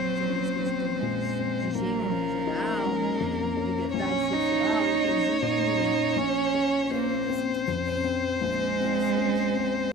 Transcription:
0, 0, Header, 1, 4, 480
1, 0, Start_track
1, 0, Key_signature, -5, "minor"
1, 0, Tempo, 735294
1, 1142, Time_signature, 3, 2, 24, 8
1, 3540, Tempo, 749064
1, 6421, End_track
2, 0, Start_track
2, 0, Title_t, "Violin"
2, 0, Program_c, 0, 40
2, 0, Note_on_c, 0, 72, 44
2, 1138, Note_on_c, 0, 70, 49
2, 1148, Note_off_c, 0, 72, 0
2, 2576, Note_off_c, 0, 70, 0
2, 2580, Note_on_c, 0, 73, 53
2, 4491, Note_on_c, 0, 72, 58
2, 4500, Note_off_c, 0, 73, 0
2, 6421, Note_off_c, 0, 72, 0
2, 6421, End_track
3, 0, Start_track
3, 0, Title_t, "Upright piano"
3, 0, Program_c, 1, 0
3, 0, Control_c, 1, 64, 127
3, 0, Note_on_c, 1, 34, 40
3, 0, Note_on_c, 1, 60, 36
3, 184, Note_on_c, 1, 61, 31
3, 324, Note_off_c, 1, 60, 0
3, 423, Note_off_c, 1, 61, 0
3, 428, Note_on_c, 1, 60, 37
3, 668, Note_on_c, 1, 46, 37
3, 810, Note_off_c, 1, 60, 0
3, 902, Note_on_c, 1, 60, 37
3, 1049, Note_off_c, 1, 46, 0
3, 1116, Note_off_c, 1, 34, 0
3, 1142, Note_off_c, 1, 60, 0
3, 1144, Note_on_c, 1, 34, 48
3, 1154, Control_c, 1, 64, 0
3, 1246, Control_c, 1, 64, 127
3, 1376, Note_on_c, 1, 61, 38
3, 1613, Note_on_c, 1, 63, 34
3, 1761, Note_off_c, 1, 61, 0
3, 1855, Note_off_c, 1, 63, 0
3, 1859, Note_on_c, 1, 61, 41
3, 2090, Note_on_c, 1, 41, 40
3, 2241, Note_off_c, 1, 61, 0
3, 2328, Note_on_c, 1, 61, 42
3, 2478, Note_off_c, 1, 41, 0
3, 2553, Note_off_c, 1, 34, 0
3, 2572, Note_on_c, 1, 34, 53
3, 2573, Note_off_c, 1, 61, 0
3, 2589, Control_c, 1, 64, 0
3, 2696, Control_c, 1, 64, 127
3, 2817, Note_on_c, 1, 61, 42
3, 3063, Note_on_c, 1, 63, 37
3, 3202, Note_off_c, 1, 61, 0
3, 3296, Note_on_c, 1, 61, 43
3, 3301, Note_off_c, 1, 63, 0
3, 3539, Note_on_c, 1, 46, 43
3, 3681, Note_off_c, 1, 61, 0
3, 3770, Note_on_c, 1, 61, 43
3, 3921, Note_off_c, 1, 46, 0
3, 3988, Note_off_c, 1, 34, 0
3, 4013, Note_off_c, 1, 61, 0
3, 4013, Note_on_c, 1, 34, 51
3, 4027, Control_c, 1, 64, 0
3, 4132, Control_c, 1, 64, 127
3, 4258, Note_on_c, 1, 61, 45
3, 4485, Note_off_c, 1, 61, 0
3, 4494, Note_on_c, 1, 61, 39
3, 4736, Note_on_c, 1, 60, 47
3, 4737, Note_off_c, 1, 61, 0
3, 4983, Note_on_c, 1, 41, 46
3, 5120, Note_off_c, 1, 60, 0
3, 5218, Note_on_c, 1, 60, 45
3, 5363, Note_off_c, 1, 41, 0
3, 5429, Note_off_c, 1, 34, 0
3, 5456, Note_on_c, 1, 34, 50
3, 5457, Note_off_c, 1, 60, 0
3, 5469, Control_c, 1, 64, 0
3, 5563, Control_c, 1, 64, 127
3, 5702, Note_on_c, 1, 60, 44
3, 5942, Note_on_c, 1, 61, 36
3, 6085, Note_off_c, 1, 60, 0
3, 6181, Note_off_c, 1, 61, 0
3, 6185, Note_on_c, 1, 60, 40
3, 6421, Note_off_c, 1, 34, 0
3, 6421, Note_off_c, 1, 60, 0
3, 6421, End_track
4, 0, Start_track
4, 0, Title_t, "Cello"
4, 0, Program_c, 2, 42
4, 0, Note_on_c, 2, 54, 74
4, 655, Note_on_c, 2, 56, 52
4, 664, Note_off_c, 2, 54, 0
4, 1131, Note_off_c, 2, 56, 0
4, 1135, Note_on_c, 2, 58, 72
4, 1365, Note_on_c, 2, 53, 68
4, 1375, Note_off_c, 2, 58, 0
4, 1854, Note_on_c, 2, 56, 72
4, 1863, Note_off_c, 2, 53, 0
4, 2082, Note_on_c, 2, 58, 58
4, 2091, Note_off_c, 2, 56, 0
4, 2570, Note_off_c, 2, 58, 0
4, 2574, Note_on_c, 2, 61, 76
4, 2824, Note_on_c, 2, 63, 84
4, 2834, Note_off_c, 2, 61, 0
4, 3537, Note_off_c, 2, 63, 0
4, 3541, Note_on_c, 2, 63, 79
4, 4022, Note_on_c, 2, 61, 83
4, 4031, Note_off_c, 2, 63, 0
4, 4501, Note_off_c, 2, 61, 0
4, 4503, Note_on_c, 2, 58, 66
4, 4737, Note_off_c, 2, 58, 0
4, 5454, Note_on_c, 2, 56, 85
4, 6421, Note_off_c, 2, 56, 0
4, 6421, End_track
0, 0, End_of_file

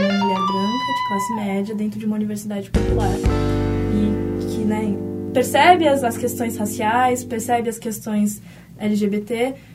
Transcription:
0, 0, Header, 1, 7, 480
1, 0, Start_track
1, 0, Tempo, 500000
1, 8985, End_track
2, 0, Start_track
2, 0, Title_t, "Lead electric guitar"
2, 0, Program_c, 0, 29
2, 96, Note_on_c, 0, 77, 86
2, 192, Note_off_c, 0, 77, 0
2, 206, Note_on_c, 0, 82, 93
2, 326, Note_off_c, 0, 82, 0
2, 353, Note_on_c, 0, 86, 88
2, 460, Note_off_c, 0, 86, 0
2, 460, Note_on_c, 0, 83, 91
2, 1398, Note_off_c, 0, 83, 0
2, 8985, End_track
3, 0, Start_track
3, 0, Title_t, "Tine electric piano"
3, 0, Program_c, 1, 4
3, 2644, Note_on_c, 1, 60, 57
3, 2645, Note_on_c, 1, 63, 59
3, 2646, Note_on_c, 1, 70, 65
3, 2647, Note_on_c, 1, 66, 62
3, 3123, Note_on_c, 1, 59, 79
3, 3135, Note_off_c, 1, 60, 0
3, 3135, Note_off_c, 1, 63, 0
3, 3136, Note_off_c, 1, 66, 0
3, 3136, Note_off_c, 1, 70, 0
3, 3136, Note_on_c, 1, 62, 77
3, 3144, Note_on_c, 1, 65, 71
3, 3162, Note_on_c, 1, 69, 96
3, 7263, Note_off_c, 1, 59, 0
3, 7276, Note_off_c, 1, 62, 0
3, 7284, Note_off_c, 1, 65, 0
3, 7302, Note_off_c, 1, 69, 0
3, 8985, End_track
4, 0, Start_track
4, 0, Title_t, "Clean electric guitar"
4, 0, Program_c, 2, 27
4, 2645, Note_on_c, 2, 44, 71
4, 2651, Note_on_c, 2, 54, 78
4, 2655, Note_on_c, 2, 58, 81
4, 2662, Note_on_c, 2, 60, 87
4, 2801, Note_off_c, 2, 44, 0
4, 2803, Note_off_c, 2, 54, 0
4, 2805, Note_off_c, 2, 58, 0
4, 2809, Note_off_c, 2, 60, 0
4, 3107, Note_on_c, 2, 43, 78
4, 3135, Note_on_c, 2, 53, 76
4, 3160, Note_on_c, 2, 59, 74
4, 3183, Note_on_c, 2, 62, 76
4, 7285, Note_off_c, 2, 43, 0
4, 7313, Note_off_c, 2, 53, 0
4, 7339, Note_off_c, 2, 59, 0
4, 7361, Note_off_c, 2, 62, 0
4, 8985, End_track
5, 0, Start_track
5, 0, Title_t, "Fingered electric bass"
5, 0, Program_c, 3, 33
5, 2637, Note_on_c, 3, 32, 99
5, 2754, Note_off_c, 3, 32, 0
5, 2771, Note_on_c, 3, 32, 90
5, 2984, Note_off_c, 3, 32, 0
5, 3122, Note_on_c, 3, 31, 86
5, 7262, Note_off_c, 3, 31, 0
5, 8985, End_track
6, 0, Start_track
6, 0, Title_t, "Muted clean electric guitar strokes"
6, 2887, Note_on_c, 9, 29, 50
6, 2983, Note_off_c, 9, 29, 0
6, 3022, Note_on_c, 9, 29, 50
6, 3118, Note_off_c, 9, 29, 0
6, 8985, End_track
7, 0, Start_track
7, 0, Title_t, "Drums"
7, 2633, Note_on_c, 9, 42, 75
7, 2635, Note_on_c, 9, 36, 89
7, 2647, Note_on_c, 9, 38, 109
7, 2729, Note_off_c, 9, 42, 0
7, 2731, Note_off_c, 9, 36, 0
7, 2743, Note_off_c, 9, 38, 0
7, 2770, Note_on_c, 9, 36, 76
7, 2774, Note_on_c, 9, 42, 34
7, 2866, Note_off_c, 9, 36, 0
7, 2870, Note_off_c, 9, 42, 0
7, 2877, Note_on_c, 9, 46, 81
7, 2973, Note_off_c, 9, 46, 0
7, 3123, Note_on_c, 9, 49, 77
7, 3126, Note_on_c, 9, 36, 99
7, 3219, Note_off_c, 9, 49, 0
7, 3222, Note_off_c, 9, 36, 0
7, 8985, End_track
0, 0, End_of_file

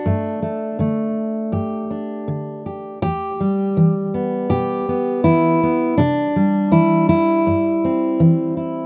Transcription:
0, 0, Header, 1, 2, 480
1, 0, Start_track
1, 0, Tempo, 743494
1, 28, Time_signature, 4, 2, 24, 8
1, 2909, Tempo, 735294
1, 5746, End_track
2, 0, Start_track
2, 0, Title_t, "Steel-string acoustic guitar"
2, 0, Program_c, 0, 25
2, 0, Note_on_c, 0, 62, 74
2, 36, Note_on_c, 0, 43, 68
2, 39, Note_on_c, 0, 57, 47
2, 266, Note_off_c, 0, 57, 0
2, 274, Note_on_c, 0, 57, 44
2, 460, Note_off_c, 0, 43, 0
2, 508, Note_off_c, 0, 57, 0
2, 510, Note_on_c, 0, 50, 55
2, 517, Note_on_c, 0, 57, 44
2, 937, Note_off_c, 0, 50, 0
2, 982, Note_on_c, 0, 43, 57
2, 985, Note_on_c, 0, 67, 47
2, 1222, Note_off_c, 0, 62, 0
2, 1230, Note_on_c, 0, 62, 41
2, 1418, Note_off_c, 0, 43, 0
2, 1470, Note_on_c, 0, 50, 58
2, 1709, Note_off_c, 0, 67, 0
2, 1717, Note_on_c, 0, 67, 40
2, 1904, Note_off_c, 0, 50, 0
2, 1925, Note_off_c, 0, 62, 0
2, 1926, Note_off_c, 0, 67, 0
2, 1928, Note_off_c, 0, 57, 0
2, 1951, Note_on_c, 0, 67, 103
2, 1952, Note_on_c, 0, 40, 72
2, 2197, Note_on_c, 0, 55, 46
2, 2384, Note_off_c, 0, 40, 0
2, 2433, Note_on_c, 0, 52, 62
2, 2674, Note_on_c, 0, 59, 45
2, 2864, Note_off_c, 0, 52, 0
2, 2896, Note_off_c, 0, 67, 0
2, 2904, Note_on_c, 0, 67, 93
2, 2910, Note_on_c, 0, 47, 62
2, 3150, Note_off_c, 0, 59, 0
2, 3157, Note_on_c, 0, 59, 47
2, 3344, Note_off_c, 0, 47, 0
2, 3386, Note_off_c, 0, 67, 0
2, 3388, Note_on_c, 0, 64, 88
2, 3396, Note_on_c, 0, 52, 64
2, 3637, Note_off_c, 0, 59, 0
2, 3644, Note_on_c, 0, 59, 42
2, 3828, Note_off_c, 0, 52, 0
2, 3866, Note_off_c, 0, 59, 0
2, 3868, Note_on_c, 0, 62, 87
2, 3873, Note_off_c, 0, 64, 0
2, 3881, Note_on_c, 0, 48, 73
2, 4117, Note_off_c, 0, 55, 0
2, 4119, Note_on_c, 0, 55, 47
2, 4311, Note_off_c, 0, 48, 0
2, 4351, Note_on_c, 0, 52, 64
2, 4354, Note_on_c, 0, 64, 85
2, 4588, Note_off_c, 0, 64, 0
2, 4596, Note_on_c, 0, 64, 81
2, 4787, Note_off_c, 0, 52, 0
2, 4834, Note_off_c, 0, 62, 0
2, 4842, Note_on_c, 0, 43, 65
2, 5089, Note_on_c, 0, 60, 45
2, 5270, Note_off_c, 0, 43, 0
2, 5320, Note_on_c, 0, 52, 68
2, 5551, Note_off_c, 0, 64, 0
2, 5561, Note_on_c, 0, 64, 41
2, 5745, Note_off_c, 0, 52, 0
2, 5746, Note_off_c, 0, 55, 0
2, 5746, Note_off_c, 0, 60, 0
2, 5746, Note_off_c, 0, 64, 0
2, 5746, End_track
0, 0, End_of_file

